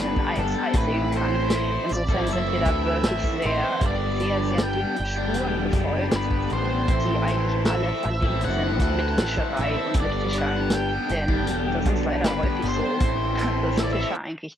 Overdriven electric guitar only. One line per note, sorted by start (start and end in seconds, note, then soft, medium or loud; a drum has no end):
0.00 0.54 G2 medium
0.00 0.55 D3 medium
0.00 0.18 G3 medium
0.00 0.18 B3 loud
0.00 0.16 D4 medium
0.00 0.15 G4 medium
0.17 0.35 G3 soft
0.17 0.37 B3 medium
0.17 0.37 D4 medium
0.17 0.38 G4 medium
0.36 0.56 G3 medium
0.36 0.56 B3 medium
0.36 0.55 D4 medium
0.36 0.53 G4 medium
0.55 0.73 G3 medium
0.55 0.75 B3 medium
0.55 0.72 D4 medium
0.55 0.72 G4 medium
0.74 1.51 A2 medium
0.74 1.12 E3 medium
0.74 1.13 C4 medium
0.74 1.14 E4 medium
0.74 1.16 A4 medium
1.13 1.90 E3 medium
1.13 1.72 C4 medium
1.13 1.71 E4 medium
1.13 1.70 A4 medium
1.70 1.90 C4 medium
1.70 1.90 E4 medium
1.70 1.91 A4 medium
1.91 muted overdriven electric guitar stroke soft
2.10 2.29 C4 medium
2.10 2.29 E4 medium
2.10 2.31 A4 medium
2.28 2.86 A2 medium
2.28 2.64 E3 medium
2.28 2.49 C4 medium
2.28 2.48 E4 medium
2.28 2.47 A4 medium
2.48 2.66 C4 medium
2.48 2.67 E4 medium
2.48 2.68 A4 medium
2.66 3.03 E3 medium
2.66 3.04 C4 medium
2.66 3.05 E4 medium
2.66 3.06 A4 medium
3.04 3.62 A2 medium
3.04 3.41 E3 medium
3.04 3.25 C4 medium
3.04 3.23 E4 medium
3.04 3.23 A4 loud
3.23 3.42 C4 medium
3.23 3.43 E4 medium
3.23 3.44 A4 medium
3.43 3.79 E3 medium
3.43 3.62 C4 medium
3.43 3.62 E4 medium
3.43 3.61 A4 medium
3.61 3.80 C4 medium
3.61 3.80 E4 medium
3.61 3.83 A4 medium
3.81 4.58 G2 medium
3.81 4.58 D3 medium
3.81 4.19 G3 medium
3.81 4.21 B3 medium
3.81 4.21 D4 medium
3.81 4.22 G4 medium
4.20 4.80 G3 medium
4.20 4.80 B3 medium
4.20 4.78 D4 medium
4.20 4.77 G4 medium
4.78 4.96 G3 soft
4.78 4.97 B3 medium
4.78 4.96 D4 medium
4.78 4.97 G4 medium
4.97 muted overdriven electric guitar stroke soft
5.17 5.35 G3 medium
5.17 5.36 B3 medium
5.17 5.36 D4 medium
5.17 5.36 G4 medium
5.35 5.93 G2 medium
5.35 5.93 D3 medium
5.35 5.55 G3 medium
5.35 5.56 B3 medium
5.35 5.54 D4 medium
5.35 5.52 G4 medium
5.54 5.71 G3 medium
5.54 5.73 B3 medium
5.54 5.73 D4 medium
5.54 5.74 G4 medium
5.73 6.11 G3 medium
5.73 6.12 B3 medium
5.73 6.12 D4 medium
5.73 6.13 G4 medium
6.11 6.69 G2 medium
6.11 6.70 D3 medium
6.11 6.33 G3 medium
6.11 6.33 B3 medium
6.11 6.31 D4 medium
6.11 6.30 G4 medium
6.31 6.49 G3 soft
6.31 6.51 B3 medium
6.31 6.50 D4 medium
6.31 6.51 G4 medium
6.50 6.71 G3 medium
6.50 6.71 B3 medium
6.50 6.69 D4 medium
6.50 6.68 G4 medium
6.69 6.88 G3 medium
6.69 6.90 B3 medium
6.69 6.87 D4 medium
6.69 6.86 G4 medium
6.89 7.66 A2 medium
6.89 7.25 E3 medium
6.89 7.26 C4 medium
6.89 7.27 E4 medium
6.89 7.29 A4 medium
7.26 8.03 E3 medium
7.26 7.86 C4 medium
7.26 7.84 E4 medium
7.26 7.84 A4 medium
7.84 8.04 C4 medium
7.84 8.04 E4 medium
7.84 8.04 A4 medium
8.04 muted overdriven electric guitar stroke soft
8.23 8.42 C4 medium
8.23 8.42 E4 medium
8.23 8.43 A4 medium
8.41 8.99 A2 medium
8.41 8.79 E3 medium
8.41 8.64 C4 medium
8.41 8.62 E4 medium
8.41 8.61 A4 medium
8.62 8.81 C4 soft
8.62 8.82 E4 medium
8.62 8.83 A4 medium
8.80 9.18 E3 medium
8.80 9.19 C4 medium
8.80 9.19 E4 medium
8.80 9.21 A4 medium
9.19 9.76 A2 medium
9.19 9.57 E3 medium
9.19 9.40 C4 medium
9.19 9.39 E4 medium
9.19 9.38 A4 loud
9.39 9.57 C4 medium
9.39 9.58 E4 medium
9.39 9.60 A4 medium
9.58 9.94 E3 medium
9.58 9.78 C4 medium
9.58 9.77 E4 medium
9.58 9.76 A4 medium
9.77 9.95 C4 medium
9.77 9.94 E4 medium
9.77 9.98 A4 medium
9.95 10.72 G2 medium
9.95 10.72 D3 medium
9.95 10.32 G3 medium
9.95 10.34 B3 medium
9.95 10.34 D4 medium
9.95 10.34 G4 loud
10.34 10.93 G3 medium
10.34 10.93 B3 medium
10.34 10.91 D4 medium
10.34 10.90 G4 medium
10.91 11.10 G3 medium
10.91 11.11 B3 medium
10.91 11.10 D4 medium
10.91 11.11 G4 medium
11.11 muted overdriven electric guitar stroke soft
11.29 11.49 G3 medium
11.29 11.49 B3 medium
11.29 11.49 D4 medium
11.29 11.50 G4 medium
11.48 12.06 G2 medium
11.48 12.07 D3 medium
11.48 11.69 G3 medium
11.48 11.68 B3 medium
11.48 11.67 D4 medium
11.48 11.66 G4 loud
11.67 11.85 G3 medium
11.67 11.86 B3 medium
11.67 11.87 D4 medium
11.67 11.88 G4 medium
11.87 12.24 G3 medium
11.87 12.24 B3 medium
11.87 12.25 D4 medium
11.87 12.26 G4 medium
12.24 12.82 G2 medium
12.24 12.83 D3 medium
12.24 12.45 G3 medium
12.24 12.44 B3 medium
12.24 12.43 D4 medium
12.24 12.42 G4 medium
12.43 12.61 G3 medium
12.43 12.62 B3 medium
12.43 12.63 D4 medium
12.43 12.64 G4 medium
12.62 12.83 G3 medium
12.62 12.82 B3 medium
12.62 12.81 D4 medium
12.62 12.80 G4 medium
12.81 13.00 G3 medium
12.81 13.00 B3 medium
12.81 13.00 D4 medium
12.81 12.99 G4 medium
13.01 13.78 A2 medium
13.01 13.39 E3 medium
13.01 13.40 C4 medium
13.01 13.40 E4 medium
13.01 13.42 A4 medium
13.40 14.16 E3 medium
13.40 13.99 C4 medium
13.40 13.98 E4 medium
13.40 13.97 A4 medium
13.98 14.17 C4 medium
13.98 14.17 E4 medium
13.98 14.18 A4 medium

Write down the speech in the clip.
einen Eishai sehen kann. Insofern sind wir da wirklich sehr, sehr, sehr dünnen Spuren gefolgt, die eigentlich alle verlinkt sind mit Fischerei und mit Fischern. Denn das ist leider häufig so, dass Fischer eigentlich